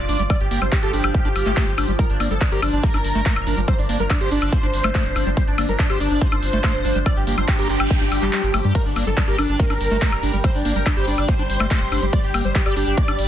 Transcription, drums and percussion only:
0.09 open hi-hat loud
0.19 closed hi-hat soft
0.30 kick loud
0.30 closed hi-hat medium
0.30 high woodblock medium
0.41 closed hi-hat soft
0.51 open hi-hat loud
0.62 closed hi-hat soft
0.62 high woodblock soft
0.72 kick loud
0.72 clap loud
0.72 closed hi-hat medium
0.83 closed hi-hat soft
0.93 open hi-hat loud
1.04 closed hi-hat soft
1.04 high woodblock medium
1.15 kick loud
1.15 closed hi-hat medium
1.25 closed hi-hat soft
1.36 open hi-hat loud
1.36 high woodblock soft
1.46 clap soft
1.46 closed hi-hat soft
1.57 kick loud
1.57 clap loud
1.57 closed hi-hat medium
1.67 closed hi-hat soft
1.78 open hi-hat loud
1.78 high woodblock medium
1.88 closed hi-hat soft
1.99 kick loud
1.99 closed hi-hat medium
2.10 closed hi-hat soft
2.20 open hi-hat loud
2.20 high woodblock soft
2.31 closed hi-hat soft
2.41 kick loud
2.41 clap loud
2.41 closed hi-hat medium
2.52 closed hi-hat soft
2.62 open hi-hat loud
2.62 high woodblock medium
2.73 closed hi-hat soft
2.84 kick loud
2.84 closed hi-hat medium
2.94 closed hi-hat soft
2.94 high woodblock soft
3.05 open hi-hat loud
3.15 closed hi-hat soft
3.26 kick loud
3.26 clap loud
3.26 closed hi-hat medium
3.36 closed hi-hat soft
3.36 high woodblock medium
3.47 open hi-hat loud
3.57 closed hi-hat soft
3.68 kick loud
3.68 closed hi-hat medium
3.68 high woodblock soft
3.79 closed hi-hat soft
3.89 open hi-hat loud
4.00 closed hi-hat soft
4.10 kick loud
4.10 clap loud
4.10 closed hi-hat medium
4.10 high woodblock medium
4.21 closed hi-hat soft
4.31 open hi-hat loud
4.42 closed hi-hat soft
4.42 high woodblock soft
4.53 kick loud
4.53 closed hi-hat medium
4.63 closed hi-hat soft
4.74 open hi-hat loud
4.84 clap soft
4.84 closed hi-hat soft
4.84 high woodblock medium
4.95 kick loud
4.95 clap loud
4.95 closed hi-hat medium
5.05 closed hi-hat soft
5.16 open hi-hat loud
5.16 high woodblock soft
5.26 closed hi-hat soft
5.37 kick loud
5.37 closed hi-hat medium
5.48 closed hi-hat soft
5.58 open hi-hat loud
5.58 high woodblock medium
5.69 closed hi-hat soft
5.79 kick loud
5.79 clap loud
5.79 closed hi-hat medium
5.90 closed hi-hat soft
5.90 high woodblock soft
6.00 open hi-hat loud
6.11 closed hi-hat soft
6.21 kick loud
6.21 closed hi-hat medium
6.32 closed hi-hat soft
6.32 high woodblock medium
6.43 open hi-hat loud
6.53 closed hi-hat soft
6.64 kick loud
6.64 clap loud
6.64 closed hi-hat medium
6.64 high woodblock soft
6.74 closed hi-hat soft
6.85 open hi-hat loud
6.95 closed hi-hat soft
7.06 kick loud
7.06 closed hi-hat medium
7.06 high woodblock medium
7.17 closed hi-hat soft
7.27 open hi-hat loud
7.38 closed hi-hat soft
7.38 high woodblock soft
7.48 kick loud
7.48 clap loud
7.48 closed hi-hat medium
7.59 closed hi-hat soft
7.69 open hi-hat loud
7.80 high woodblock medium
7.91 kick loud
7.91 closed hi-hat medium
8.01 closed hi-hat soft
8.12 open hi-hat loud
8.12 high woodblock soft
8.22 clap soft
8.22 closed hi-hat soft
8.33 clap loud
8.33 closed hi-hat medium
8.43 closed hi-hat soft
8.54 open hi-hat loud
8.54 high woodblock medium
8.64 closed hi-hat soft
8.75 kick loud
8.75 closed hi-hat medium
8.75 ride medium
8.86 closed hi-hat soft
8.96 open hi-hat loud
8.96 high woodblock soft
9.07 closed hi-hat soft
9.17 kick loud
9.17 clap loud
9.17 closed hi-hat medium
9.17 ride medium
9.28 closed hi-hat soft
9.38 open hi-hat loud
9.38 high woodblock medium
9.49 closed hi-hat soft
9.60 kick loud
9.60 closed hi-hat medium
9.60 ride medium
9.70 closed hi-hat soft
9.70 high woodblock soft
9.81 open hi-hat loud
9.91 closed hi-hat soft
10.02 kick loud
10.02 clap loud
10.02 closed hi-hat medium
10.02 ride medium
10.12 closed hi-hat soft
10.12 high woodblock medium
10.23 open hi-hat loud
10.34 closed hi-hat soft
10.44 kick loud
10.44 closed hi-hat medium
10.44 ride medium
10.44 high woodblock soft
10.55 closed hi-hat soft
10.65 open hi-hat loud
10.76 closed hi-hat soft
10.86 kick loud
10.86 clap loud
10.86 closed hi-hat medium
10.86 ride medium
10.86 high woodblock medium
10.97 closed hi-hat soft
11.07 open hi-hat loud
11.18 closed hi-hat soft
11.18 high woodblock soft
11.29 kick loud
11.29 closed hi-hat medium
11.29 ride medium
11.39 closed hi-hat soft
11.50 open hi-hat loud
11.60 clap soft
11.60 closed hi-hat soft
11.60 high woodblock medium
11.71 kick loud
11.71 clap loud
11.71 closed hi-hat medium
11.71 ride medium
11.81 closed hi-hat soft
11.92 open hi-hat loud
11.92 high woodblock soft
12.03 closed hi-hat soft
12.13 kick loud
12.13 closed hi-hat medium
12.13 ride medium
12.24 closed hi-hat soft
12.34 open hi-hat loud
12.34 high woodblock medium
12.45 closed hi-hat soft
12.55 kick loud
12.55 clap loud
12.55 closed hi-hat medium
12.55 ride medium
12.66 closed hi-hat soft
12.66 high woodblock soft
12.76 open hi-hat loud
12.87 closed hi-hat soft
12.98 kick loud
12.98 closed hi-hat medium
12.98 ride medium
13.08 closed hi-hat soft
13.08 high woodblock medium
13.19 open hi-hat loud

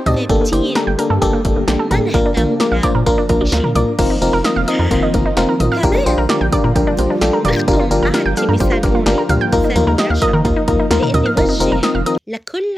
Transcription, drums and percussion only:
0.06 closed hi-hat medium
0.06 mid tom loud
0.29 kick loud
0.29 closed hi-hat medium
0.53 closed hi-hat medium
0.75 snare loud
0.75 closed hi-hat medium
0.99 closed hi-hat medium
1.22 kick medium
1.22 closed hi-hat medium
1.45 kick loud
1.45 closed hi-hat medium
1.68 snare loud
1.68 closed hi-hat medium
1.91 closed hi-hat medium
1.91 mid tom medium
2.14 kick loud
2.14 closed hi-hat medium
2.37 closed hi-hat medium
2.37 mid tom medium
2.60 snare loud
2.60 closed hi-hat medium
2.83 kick loud
2.83 closed hi-hat medium
2.83 cowbell medium
3.06 kick medium
3.06 closed hi-hat medium
3.29 kick loud
3.29 closed hi-hat medium
3.29 cowbell medium
3.52 snare loud
3.52 closed hi-hat medium
3.64 mid tom medium
3.75 closed hi-hat medium
3.75 mid tom medium
3.99 kick loud
3.99 closed hi-hat medium
3.99 crash loud
4.22 closed hi-hat medium
4.44 snare loud
4.44 closed hi-hat medium
4.68 closed hi-hat medium
4.91 kick medium
4.91 closed hi-hat medium
5.14 kick loud
5.14 closed hi-hat medium
5.37 snare loud
5.37 closed hi-hat medium
5.60 closed hi-hat medium
5.60 mid tom loud
5.83 kick loud
5.83 closed hi-hat medium
6.07 closed hi-hat medium
6.29 snare loud
6.29 closed hi-hat medium
6.52 kick medium
6.52 closed hi-hat medium
6.76 kick medium
6.76 closed hi-hat medium
6.99 closed hi-hat medium
7.21 snare loud
7.21 closed hi-hat medium
7.45 closed hi-hat medium
7.45 mid tom medium
7.68 kick loud
7.68 closed hi-hat medium
7.91 closed hi-hat medium
8.14 snare loud
8.14 closed hi-hat medium
8.37 closed hi-hat medium
8.60 kick medium
8.60 closed hi-hat medium
8.83 kick loud
8.83 closed hi-hat medium
9.06 snare loud
9.06 closed hi-hat medium
9.29 closed hi-hat medium
9.29 mid tom loud
9.52 kick loud
9.52 closed hi-hat medium
9.75 closed hi-hat medium
9.75 mid tom medium
9.98 snare loud
9.98 closed hi-hat medium
10.22 kick loud
10.22 closed hi-hat medium
10.22 cowbell medium
10.45 kick medium
10.45 closed hi-hat medium
10.68 kick loud
10.68 closed hi-hat medium
10.68 cowbell medium
10.91 snare loud
10.91 closed hi-hat medium
11.02 mid tom medium
11.14 closed hi-hat medium
11.14 mid tom loud
11.37 kick loud
11.37 closed hi-hat medium
11.60 closed hi-hat medium
11.83 snare loud
11.83 closed hi-hat medium
12.06 closed hi-hat medium

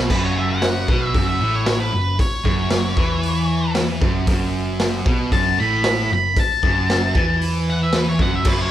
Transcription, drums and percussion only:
0.10 kick loud
0.10 crash loud
0.62 snare loud
0.62 open hi-hat medium
0.88 kick loud
1.15 kick loud
1.15 open hi-hat medium
1.66 snare loud
1.66 open hi-hat medium
2.19 kick loud
2.19 open hi-hat medium
2.45 kick medium
2.70 snare loud
2.70 open hi-hat medium
2.97 kick loud
3.23 open hi-hat medium
3.75 snare loud
3.75 open hi-hat medium
4.02 kick loud
4.27 kick loud
4.27 open hi-hat medium
4.80 snare loud
4.80 open hi-hat medium
5.06 kick loud
5.32 kick loud
5.32 open hi-hat medium
5.84 snare loud
5.84 open hi-hat medium
6.37 kick loud
6.37 open hi-hat medium
6.63 kick loud
6.90 snare loud
6.90 open hi-hat soft
7.15 kick loud
7.42 open hi-hat medium
7.93 snare loud
7.93 open hi-hat medium
8.19 kick loud
8.45 kick loud
8.45 tambourine soft
8.45 crash loud

